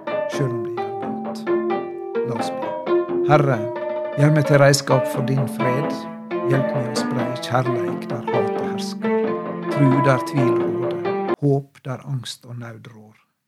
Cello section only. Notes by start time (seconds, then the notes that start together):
4.45 C#3
4.92 D3
5.62 E3
6.30 F3
6.54 D3
7.19 E3
7.63 F3
8.35 G3
9.01 A3
9.24 F3
9.69 E3
9.92 E3
10.37 F3
11.05 G3
11.27 F3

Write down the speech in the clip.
sjøl om det gjør vondt. La oss be. Herre, gjør meg til reiskap for din fred. Hjelp meg å spreie kjærleik der hatet hersker, tru der tvil råder, håp der angst og naud rår.